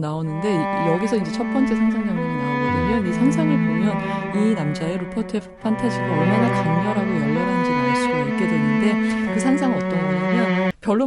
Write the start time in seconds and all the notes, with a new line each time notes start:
0.27 G3
1.24 A3
2.16 B3
3.04 E3 A3
3.90 G3
4.33 F#3
5.62 B2 G3
6.93 A3
7.35 B3
8.27 A3
9.26 F#3